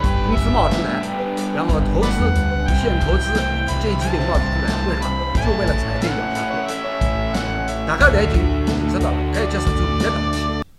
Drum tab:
HH |x-x-x-x-x-x-x-x-|x-x-x-x-x-x-x-x-|x-x-x-x-x-x-x-x-|x-x-x-x-x-x-x-x-|
SD |----o-------o---|----o----o--o---|----o-------o---|----o-------o---|
BD |o-o-------o-----|o-o-------o-----|o-o-------o-----|o-o-------o-----|